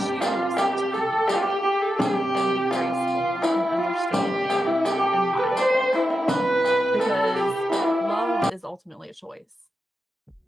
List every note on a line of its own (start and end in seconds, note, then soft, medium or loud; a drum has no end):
0.00 1.02 C3 medium
0.00 0.21 F4 medium
0.00 0.22 G4 medium
0.00 0.58 G4 medium
0.00 0.94 A4 medium
0.00 1.24 B4 medium
0.20 0.58 F4 medium
0.20 2.71 F4 medium
0.20 riq soft
0.20 tombak tek medium
0.57 0.94 G4 medium
0.57 1.29 G4 medium
0.57 riq soft
0.57 tombak tek medium
0.93 1.29 A4 medium
0.93 3.87 A4 medium
0.93 riq soft
1.27 1.37 G4 medium
1.27 1.43 G4 medium
1.27 riq medium
1.27 tombak tek medium
1.35 1.44 F4 medium
1.42 1.61 G4 medium
1.42 1.63 G4 medium
1.61 1.83 G4 medium
1.61 1.99 G4 medium
1.82 1.98 A4 medium
1.98 3.15 C3 medium
1.98 2.71 G4 loud
1.98 2.64 G4 medium
1.98 riq medium
1.98 tombak dum medium
2.35 riq soft
2.35 tombak tek medium
2.64 4.13 G4 medium
2.70 3.44 F4 medium
2.70 3.35 F4 medium
2.70 riq soft
2.70 tombak tek medium
3.07 riq soft
3.35 3.49 F4 medium
3.42 3.80 E4 medium
3.42 3.83 E4 medium
3.42 riq soft
3.42 tombak tek medium
3.77 5.99 F4 medium
3.77 4.12 F4 medium
4.12 5.29 C3 medium
4.12 4.68 G4 medium
4.12 4.86 G4 medium
4.12 riq medium
4.12 tombak dum medium
4.50 riq soft
4.50 tombak tek medium
4.67 4.87 E4 medium
4.85 5.40 G4 medium
4.85 4.99 G4 medium
4.85 riq soft
4.85 tombak tek medium
4.92 6.98 A4 medium
4.99 7.34 G4 medium
5.37 5.64 B4 medium
5.37 5.45 B4 medium
5.43 5.51 A4 medium
5.50 5.53 B4 medium
5.50 5.59 D5 medium
5.56 5.96 C5 loud
5.56 6.35 C5 medium
5.56 riq soft
5.56 tombak tek soft
5.74 tombak ka medium
5.93 7.69 E4 medium
5.93 6.30 E4 medium
5.93 riq soft
5.93 tombak tek medium
6.10 tombak ka medium
6.28 7.44 C3 medium
6.28 7.01 B4 loud
6.28 6.37 B4 medium
6.28 riq medium
6.28 tombak dum loud
6.37 6.44 B4 medium
6.45 6.51 B4 medium
6.52 6.59 B4 soft
6.59 6.66 B4 medium
6.65 6.73 B4 medium
6.65 riq soft
6.65 tombak tek medium
6.73 6.80 B4 medium
6.81 6.86 B4 medium
6.86 8.50 B4 medium
6.98 8.50 A4 medium
6.98 7.37 A4 medium
6.98 riq soft
6.98 tombak tek medium
7.34 8.41 G4 medium
7.34 7.71 G4 medium
7.34 riq soft
7.69 8.50 E4 medium
7.69 8.10 E4 medium
7.69 riq medium
7.69 tombak tek medium
8.08 8.45 F4 medium
8.42 8.50 C3 medium
8.42 8.50 G4 medium
8.42 riq medium
8.42 tombak dum medium